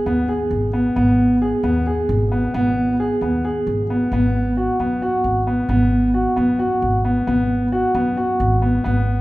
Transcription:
0.06 upright bass D#2, grand piano B3
0.29 grand piano G#4
0.51 upright bass G#1
0.73 grand piano B3
0.96 upright bass G#1, grand piano B3
1.42 grand piano G#4
1.63 upright bass D#2, grand piano B3
1.87 grand piano G#4
2.09 upright bass G#1
2.32 grand piano B3
2.54 upright bass G#1, grand piano B3
3.00 grand piano G#4
3.21 upright bass D#2, grand piano B3
3.45 grand piano G#4
3.67 upright bass G#1
3.90 grand piano B3
4.12 upright bass G#1, grand piano B3
4.57 grand piano F#4
4.79 upright bass F#2, grand piano B3
5.02 grand piano F#4
5.24 upright bass G#1
5.47 grand piano B3
5.69 upright bass G#1, grand piano B3
6.14 grand piano F#4
6.36 upright bass F#2, grand piano B3
6.59 grand piano F#4
6.82 upright bass G#1
7.05 grand piano B3
7.27 upright bass G#1, grand piano B3
7.72 grand piano F#4
7.95 upright bass F#2, grand piano B3
8.17 grand piano F#4
8.40 upright bass G#1
8.62 grand piano B3
8.84 upright bass G#1, grand piano B3

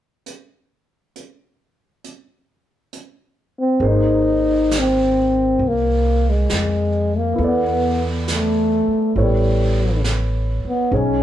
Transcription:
0.26 closed hi-hat
1.16 closed hi-hat
2.04 closed hi-hat
2.93 closed hi-hat
3.60 trombone C4
3.80 upright bass G#1, grand piano A#3 D#4 G#4 C5, brush sweep
3.88 trombone D#4
4.71 snare, hi-hat pedal
4.79 trombone C4
5.59 upright bass C2, brush sweep
5.68 trombone A#3
6.30 trombone G#3
6.49 upright bass F2, snare, hi-hat pedal
7.18 trombone A#3
7.33 grand piano B3 E4
7.38 upright bass E2, grand piano A4, brush sweep
7.44 trombone B3, grand piano D5
8.28 snare, hi-hat pedal
8.35 trombone A3
8.87 muted upright bass stroke
9.16 upright bass A1, grand piano B3 E4 A4 C#5, brush sweep
9.22 trombone G3
10.04 snare, hi-hat pedal
10.65 trombone B3, muted upright bass stroke
10.92 upright bass B1, grand piano C#4 D#4 G#4 C#5, brush sweep
10.96 trombone C#4

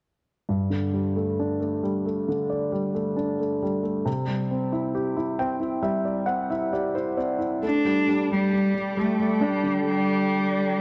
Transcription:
0.49 grand piano G2
0.70 grand piano D3
0.93 grand piano G3
1.16 grand piano A3
1.39 grand piano D4
1.60 grand piano A3
1.83 grand piano G3
2.06 grand piano A3
2.29 grand piano D3
2.50 grand piano D5
2.72 grand piano G3
2.94 grand piano A3
3.17 grand piano D4
3.39 grand piano A3
3.62 grand piano G3
3.83 grand piano A3
4.05 grand piano C3
4.27 grand piano G3
4.51 grand piano C4
4.72 grand piano E4
4.95 grand piano G4
5.17 grand piano E4
5.39 grand piano C4 G5
5.60 grand piano E4
5.82 grand piano G3 E5
6.05 grand piano D5
6.26 grand piano C4 F#5
6.50 grand piano E4 E5
6.73 grand piano G4 D5
6.95 grand piano E4 C5
7.17 grand piano C4 D5
7.39 grand piano E4
7.63 grand piano A3, cello D4, ambient pad A4 D5 G5 D6
7.85 grand piano G3
8.07 grand piano G3
8.31 grand piano G3, cello G3
8.53 grand piano G3
8.74 grand piano G3
8.97 grand piano G3, cello A3
9.20 grand piano G3
9.41 cello G3, grand piano D4
9.63 grand piano D3
9.89 cello G3

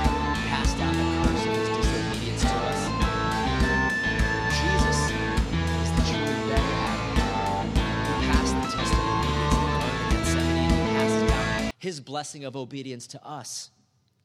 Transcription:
Already playing: fingered electric bass D2, overdriven electric guitar D3
0.04 lead electric guitar A4, kick, snare, ride
0.34 fingered electric bass A1, overdriven electric guitar A2, ride
0.64 fingered electric bass A1, overdriven electric guitar A2, kick, ride
0.79 fingered electric bass E2, overdriven electric guitar E3
0.94 ride
1.24 kick, snare, ride
1.37 fingered electric bass A2, overdriven electric guitar A3
1.54 ride
1.83 fingered electric bass A1, overdriven electric guitar A2, kick, crash
2.13 fingered electric bass A1, overdriven electric guitar A2, ride
2.41 fingered electric bass G1, overdriven electric guitar G2, lead electric guitar G4, kick, snare, ride
2.59 lead electric guitar A4
2.72 ride
2.86 fingered electric bass A1, overdriven electric guitar A2, lead electric guitar C5
3.01 fingered electric bass A1, overdriven electric guitar A2, lead electric guitar E5, kick, ride
3.31 lead electric guitar G5, ride
3.46 fingered electric bass C2, overdriven electric guitar C3
3.60 lead electric guitar A5, kick, snare, ride
3.90 muted overdriven electric guitar stroke, muted fingered electric bass stroke, ride
4.04 fingered electric bass A1, overdriven electric guitar A2
4.19 kick, ride
4.49 fingered electric bass D2, overdriven electric guitar D3, ride
4.79 kick, snare, ride
5.08 fingered electric bass A1, overdriven electric guitar A2, ride
5.37 fingered electric bass A1, overdriven electric guitar A2, kick, ride
5.53 fingered electric bass E2, overdriven electric guitar E3
5.67 ride
5.97 kick, snare, ride
6.12 fingered electric bass A2, overdriven electric guitar A3
6.27 ride
6.57 fingered electric bass A1, overdriven electric guitar A2, lead electric guitar G4 E5, kick, crash
6.83 fingered electric bass A1, overdriven electric guitar A2, lead electric guitar E4 C5, ride
7.16 fingered electric bass G1, overdriven electric guitar G2, lead electric guitar A4, kick, snare, ride
7.46 ride
7.59 fingered electric bass A1, overdriven electric guitar A2
7.76 fingered electric bass A1, overdriven electric guitar A2, kick, ride
8.05 ride
8.18 fingered electric bass C2, overdriven electric guitar C3
8.33 kick, snare, ride
8.63 lead electric guitar E5, muted fingered electric bass stroke, muted overdriven electric guitar stroke, ride
8.77 fingered electric bass A1, overdriven electric guitar A2, lead electric guitar C5
8.92 kick, ride
9.20 fingered electric bass D2, overdriven electric guitar D3, ride
9.51 kick, snare, ride
9.67 lead electric guitar A4
9.80 fingered electric bass A1, overdriven electric guitar A2, ride
10.11 fingered electric bass A1, overdriven electric guitar A2, lead electric guitar E4, kick, ride
10.24 fingered electric bass E2, overdriven electric guitar E3
10.40 ride
10.69 kick, snare, ride
10.84 fingered electric bass A2, overdriven electric guitar A3
11.00 ride
11.28 fingered electric bass A1, overdriven electric guitar A2, kick, crash
11.58 fingered electric bass A1, overdriven electric guitar A2, ride

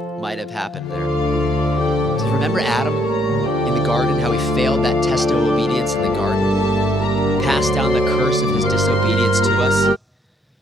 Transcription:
Already playing: bassoon F3, harp F3 C4 F5, clarinet F4, cor anglais A4
0.00 harp A4
0.45 harp F4
0.73 harp D3
0.78 harp D4 F4
0.86 cello section D3, bassoon F3, viola section F3 D4, harp A4, clarinet A4, violin section D5 F5, flute D6
0.91 double bass section D2, french horn section A3 A4, cor anglais F4
1.34 viola section A3 F4
1.77 viola section F3 D4, cor anglais G4, violin section G5
2.04 harp A2
2.09 harp C#4
2.13 harp G4
2.18 double bass section A1, cello section A2, bassoon G3, viola section A3 C#4, french horn section A#3 G4, harp A#4, clarinet A#4, violin section C#5 A5
2.22 cor anglais A4, flute C#6
2.63 viola section G3 A#3
3.04 viola section A3 C#4, cor anglais A#4, violin section A#5
3.29 harp D3
3.34 harp D4
3.38 harp F4 A4
3.45 cello section D2, double bass section D2, viola section D3 D4, bassoon F3, french horn section A3 F4, cor anglais G4, clarinet A4, violin section D5 G5, flute D6
3.88 viola section F3 F4
4.31 viola section D3 D4, cor anglais F4, violin section F5
4.74 viola section F3 F4, cor anglais D4, violin section D5 F5
5.19 viola section D3 D4, violin section G5
5.67 viola section F3 F4, violin section F5
5.96 harp G2
6.01 harp D4
6.05 harp G4
6.10 cor anglais A4, harp A#4, violin section E5 A5
6.14 double bass section G1, cello section G2, viola section G3 D4, bassoon G3, french horn section A#3 G4, clarinet A#4
6.60 viola section A#3 G4
6.99 viola section G3 D4, cor anglais A#4, violin section A#5
7.24 harp D3
7.28 harp D4
7.33 harp F#4
7.38 harp A4, cor anglais C5, violin section D5
7.43 cello section D2, double bass section D2, bassoon F#3, viola section F#3 F#4, french horn section A3 F#4, clarinet A4, violin section C6
7.85 viola section A3 A4
8.24 viola section F#3 F#4, cor anglais D5, violin section D6
8.47 harp G2
8.52 harp D4
8.56 harp F4
8.61 cello section G2, viola section G3 G4, french horn section A#3 G4, harp A#4, clarinet A#4, violin section A#4 C6, flute F6
8.65 double bass section G1, bassoon G3, cor anglais C5
9.05 viola section A#3 F4
9.45 viola section G3 G4, cor anglais A#4, violin section A#5
9.86 viola section A#3 F4, cor anglais G4, violin section G5

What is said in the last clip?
might have happened there. Says, remember Adam? In the garden, how he failed that test of obedience in the garden, passed down the curse of his disobedience to us?